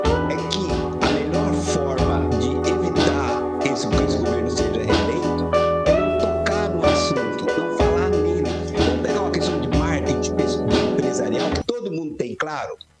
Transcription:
<<
  \new Staff \with { instrumentName = "Clean electric guitar" } { \time 12/8 \key e \mixolydian \tempo 4. = 62 b'2 r1 | r4. b'4 d''8 e''4. d''8 b'8 b'8 | gis'2 r1 | }
  \new Staff \with { instrumentName = "Upright piano" } { \time 12/8 \key e \mixolydian <fis' gis' d''>8 <fis' gis' d''>8 <fis' gis' d''>8 <fis' gis' d''>8 <fis' gis' d''>8 <fis' gis' d''>8 <fis' gis' d''>8 <fis' gis' d''>8 <fis' gis' d''>8 <fis' gis' d''>8 <fis' gis' d'' gis''>8 <fis' gis' d'' e''>8 | <fis' gis' d''>8 <fis' gis' d''>8 <fis' gis' d''>8 <fis' gis' d''>8 <fis' gis' d''>8 <fis' gis' d''>8 <fis' gis' d''>8 <fis' gis' d''>8 <fis' gis' d''>8 <fis' gis' d''>8 <fis' gis' d''>8 <fis' gis' d''>8 | <fis' gis' d''>8 <fis' gis' d''>8 <fis' gis' d''>8 <fis' gis' d''>8 <fis' gis' d''>8 <fis' gis' d''>8 <fis' gis' d''>8 <fis' gis' d''>8 <fis' gis' d''>8 <fis' gis' d''>8 <fis' gis' d''>8 <fis' gis' d''>8 | }
  \new Staff \with { instrumentName = "Clean electric guitar" } { \time 12/8 \key e \mixolydian <e b d' gis'>8 r4 <b d' gis'>8 <e b d' gis'>8 r8 <e b d' gis'>8 r4 <b d' gis'>8 r4 | <e b d' gis'>8 r4 <b d' gis'>8 <e b d' gis'>8 r8 <e b d' gis'>8 r4 <b d' gis'>8 r4 | <e b d' gis'>8 r4 <b d' gis'>8 <e b d' gis'>8 r8 <e b d' gis'>8 r4 <b d' gis'>8 r4 | }
  \new Staff \with { instrumentName = "Tonewheel organ" } { \time 12/8 \key e \mixolydian <c' dis' g' a'>8 <b d' fis' gis'>1~ <b d' fis' gis'>4. | <a c' dis' g'>8 <gis b d' fis'>1~ <gis b d' fis'>4. | <fis gis b d'>1. | }
  \new Staff \with { instrumentName = "Upright bass" } { \clef bass \time 12/8 \key e \mixolydian e,4. e,4. e,4. e,8 r4 | e,4. e,4. e,4. e,8 r4 | e,4. e,4. e,4. e,8 r4 | }
  \new DrumStaff \with { instrumentName = "Drums" } \drummode { \time 12/8 <hh bd>8 hh8 <hh bd sn>8 <hh sn>8 hh8 hh8 <hh bd>8 hh8 hh8 <hh sn>8 hh8 hh8 | <hh bd>8 hh8 <hh bd>8 <hh sn>8 hh8 <hh sn>8 <hh bd>8 hh8 hh8 <hh sn>8 hh8 hh8 | <hh bd>8 hh8 <hh sn>8 <hh sn>8 hh8 <hh sn>8 <hh bd>8 hh8 hh8 <hh sn>8 hh8 sn16 tomfh16 | }
>>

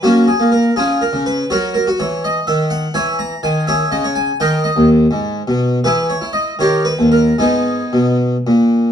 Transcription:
<<
  \new Staff \with { instrumentName = "Harpsichord" } { \time 6/8 \key fis \mixolydian \tempo 4. = 82 <ais cis' fis'>8 gis'8 ais'8 <cis' eis' gis'>8 ais'8 b'8 | <fis' ais' cis''>8 ais'16 fis'16 cis''8 dis''8 e''8 fis''8 | \key gis \minor <cis'' e'' gis''>8 ais''8 gis''8 <gis' cis'' e''>8 dis''16 cis''16 gis''8 | <ais' dis'' g''>8 dis''8 r2 |
<e' gis' b'>8 cis''8 dis''8 <g' ais' cis''>8 b'8 ais'8 | <b dis' gis'>4. r4. | }
  \new Staff \with { instrumentName = "Harpsichord" } { \clef bass \time 6/8 \key fis \mixolydian fis8. ais8. eis8. cis8. | fis4 e4 dis4 | \key gis \minor e4 dis4 cis4 | dis8. dis,8. gis,8. b,8. |
e8. e'8. dis8. dis,8. | gis,4 b,4 ais,4 | }
>>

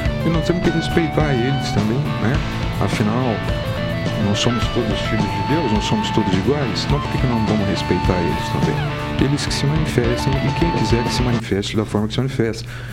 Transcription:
<<
  \new Staff \with { instrumentName = "Lead electric guitar" } { \time 4/4 \key d \mixolydian \tempo 4 = 105 d''16 c''16 d''16 e''16 fis''2 r4 | r2 d''16 c''16 d''16 e''16 d''16 c''16 d''16 e''16 | d''16 c''16 d''16 e''16 a''2 r4 | c'''16 a''16 e''16 a''16 e''16 d''16 a''2 r8 |
r4. d''16 a''16 e''16 a''16 a''4 r8 | }
  \new Staff \with { instrumentName = "Distorted electric guitar" } { \clef bass \time 4/4 \key d \mixolydian r1 | <a, e a>8 <a, e a>8 <a, e a>8 <a, e a>8 <a, e a>8 <a, e a>8 <a, e a>8 <a, e a>8 | <a, e a>8 <a, e a>8 <a, e a>8 <a, e a>8 <a, e a>8 <a, e a>8 <a, e a>8 <a, e a>8 | <d a d'>8 <d a d'>8 <d a d'>8 <d a d'>8 <d a d'>8 <d a d'>8 <d a d'>8 <d a d'>8 |
<d a d'>8 <d a d'>8 <d a d'>8 <d a d'>8 <d a d'>8 <d a d'>8 <d a d'>8 <d a d'>8 | }
  \new Staff \with { instrumentName = "Overdriven electric guitar" } { \clef bass \time 4/4 \key d \mixolydian <d a>8 <d a>8 <d a>8 <d a d'>8 <d a>8 <d a>8 <d a>8 <d a d'>8 | <a, e a>8 <a, e>8 <a, e>8 <a, e a>8 <a, e>8 <a, e>8 <a, e>8 <a, e a>8 | <a, e>8 <a, e>8 <a, e>8 <a, e a>8 <a, e>8 <a, e>8 <a, e>8 <a, e a>8 | <d a d'>8 <d a>8 <d a>8 <d a d'>8 <d a>8 <d a>8 <d a>8 <d a d'>8 |
<d a>8 <d a>8 <d a>8 <d a d'>8 <d a>8 <d a>8 <d a>8 <d a d'>8 | }
  \new Staff \with { instrumentName = "Overdriven electric guitar" } { \clef bass \time 4/4 \key d \mixolydian <d a>8 <d a>8 <d a>8 <d a d'>8 <d a>8 <d a>8 <d a>8 <d a d'>8 | <a, e a>8 <a, e>8 <a, e>8 <a, e a>8 <a, e>8 <a, e>8 <a, e>8 <a, e a>8 | <a, e>8 <a, e>8 <a, e>8 <a, e a>8 <a, e>8 <a, e>8 <a, e>8 <a, e a>8 | <d a d'>8 <d a>8 <d a>8 <d a d'>8 <d a>8 <d a>8 <d a>8 <d a d'>8 |
<d a>8 <d a>8 <d a>8 <d a d'>8 <d a>8 <d a>8 <d a>8 <d a d'>8 | }
  \new Staff \with { instrumentName = "Picked electric bass" } { \clef bass \time 4/4 \key d \mixolydian d,4 c,8 d,8 d,8 c8 a,8 a,8 | a,,4 a,,8 a,,8 d,8 e,8 a,8 a,,8 | a,,4 g,,8 a,,8 a,,8 g,8 e,8 e,8 | d,4 d,8 d,8 g,8 a,8 d8 d,8 |
d,4 c,8 d,8 d,8 c8 a,8 b,,8 | }
  \new DrumStaff \with { instrumentName = "Drums" } \drummode { \time 4/4 <hho bd>8 bd8 <hho sn>4 <hho bd>4 <hho sn>4 | <cymc bd>8 bd8 <hho sn>4 <hho bd>4 <hho sn>4 | <hho bd>8 bd8 <hho sn>4 <hho bd>4 <hho sn>4 | <hho bd>8 bd8 <hho sn>4 <hho bd>4 <hho sn>4 |
bd8 bd8 bd8 bd8 bd16 sn16 bd16 sn16 bd16 sn16 bd16 sn16 | }
>>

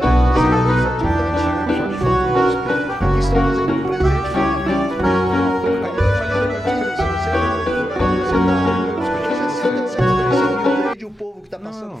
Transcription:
<<
  \new Staff \with { instrumentName = "Bandoneon" } { \time 3/4 \key e \minor \tempo 4 = 181 << { fis'4 g'8 a'8 b'8 a'8 | g'2 \tuplet 3/2 { r4 d''8 } | \key b \minor \tuplet 3/2 { cis''4 b'8 ais'4 ais'8 b'4 g'8 } | \tuplet 3/2 { fis'4 e'8 } fis'4 \tuplet 3/2 { r4 fis''8 } |
\tuplet 3/2 { e''4 d''8 cis''4 cis''8 d''4 b'8 } | \tuplet 3/2 { ais'4 fis'8 } ais'4 \tuplet 3/2 { r4 cis''8 } | \tuplet 3/2 { d''4 e''8 } d''8 e''8 fis''4 | e''4 cis''4 \tuplet 3/2 { b'8. r16 d''8 } |
\tuplet 3/2 { cis''4 b'8 } ais'8 cis''4 ais'8 | b'2 \tuplet 3/2 { r4 d''8 } | \tuplet 3/2 { cis''4 b'8 ais'4 ais'8 b'4 g'8 } | } \\ { b4 dis'4. r8 | d'2 r4 | fis'4. r4. | ais4. r4. |
g'4. r4. | cis'4. r4. | b'4. r4. | g'4. r4. |
fis'4 cis'4. r8 | d'2 r4 | fis'4. r4. | } >> }
  \new Staff \with { instrumentName = "Five-string banjo" } { \time 3/4 \key e \minor <b e' fis' b'>4 <b dis' fis' b'>8 r8 <b dis' fis' b'>8 r8 | r4 <d' e' g' b'>8 r8 <d' e' g' b'>8 r8 | \key b \minor r4 <cis' d' fis' b'>8 r8 <cis' d' fis' b'>8 r8 | r4 <ais cis' fis' ais'>8 r8 <ais cis' fis' ais'>8 r8 |
r4 <g cis' e' g'>8 r8 <g cis' e' g'>8 r8 | r4 <ais cis' fis' ais'>8 r8 <ais cis' fis' ais'>8 r8 | r4 <b d' g' b'>8 r8 <b d' g' b'>8 r8 | r4 <b e' g' b'>8 r8 <b e' g' b'>8 r8 |
<b d' fis' b'>4 <ais cis' fis' ais'>8 r8 <ais cis' fis' ais'>8 r8 | r4 <b d' fis' b'>8 r8 <b d' fis' b'>8 r8 | r4 <cis' d' fis' b' cis''>8 r8 <cis' d' fis' b' cis''>8 r8 | }
  \new Staff \with { instrumentName = "Hollow-body jazz guitar" } { \time 3/4 \key e \minor d'4 dis'2 | e'4 d'4 b8 g8 | \key b \minor fis'2. | cis'2 e'8 fis'8 |
g'2 e'4 | fis'2 ais'4 | b'2. | g'2. |
fis'4 fis'2 | e'4 d'4. r8 | fis'2. | }
  \new Staff \with { instrumentName = "Upright bass" } { \clef bass \time 3/4 \key e \minor b,,4 b,,2 | e,2 r4 | \key b \minor b,,8 r2 r8 | fis,,2 r4 |
cis,8 r2 r8 | fis,2 r4 | g,8 r2 r8 | e,2 r4 |
fis,8 r8 fis,2 | r2. | b,,8 r2 r8 | }
>>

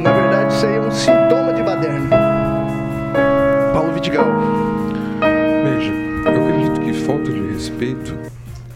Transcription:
<<
  \new Staff \with { instrumentName = "Grand piano" } { \time 4/4 \key des \lydian \tempo 4 = 58 <des' des''>4 <fes' fes''>4 fes''4 <des' des''>8. r16 | bes'4 <ees' ees''>4 <ees' ees''>4 r4 | }
  \new Staff \with { instrumentName = "Grand piano" } { \clef bass \time 4/4 \key des \lydian <des aes fes'>2 <des aes fes'>8 r4. | <ees aes bes>4. r8 <ees g bes>8 r4. | }
>>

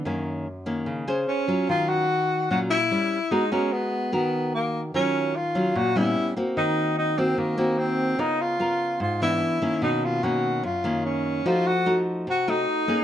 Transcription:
<<
  \new Staff \with { instrumentName = "Tenor saxophone" } { \time 4/4 \key ges \lydian \tempo 4 = 147 r2. des'4 | \key ees \minor f'8 ges'4. ges'8 fes'4. | ees'8 des'8 ces'4 ces'4 bes8. r16 | des'4 f'4 ges'8 fes'4 r8 |
ees'4 ees'8 c'8 bes4 c'4 | ees'8 f'4. f'8 fes'4. | dis'8 f'8 fis'4 f'4 cis'4 | f'8 ges'4 r8 ges'8 ees'4. | }
  \new Staff \with { instrumentName = "Nylon-string guitar" } { \time 4/4 \key ges \lydian << { <ees bes des'>4 r8 <ees bes des'>4 <des' aes' c''>4 <ges des' f'>8~ | \key ees \minor <ges des' f'>4 r4 <ges des' f'>8 r8 <g des' fes'>8 r8 | <ces' ges' bes'>8 <ces' ges' bes'>4. <ges' bes'>2 | <ges des' f'>4 r8 <ges des' f'>4 <g ces' des'>4 <bes c' fis'>8~ |
<bes c' fis'>4. <bes c' ges'>4 <bes c' ges'>4. | <ces' f' bes'>4 <ces' f' bes'>4 r8 <fes ces' d'>4 <ees bes des'>8~ | <ees bes des'>4 <dis ais cis'>4 r8 <dis ais cis'>4. | <a ees' ges'>8 r8 <a ees' ges'>4 r8 <a ees' ges'>4 <bes cis' gis'>8 | } \\ { ges,2 des4 r4 | ees2 bes,4 r4 | aes2 ees2 | ees2 bes,4 r4 |
ees2 ees2 | des2 aes,4 r4 | b,2 fis,2 | f2 c4 r4 | } >> }
>>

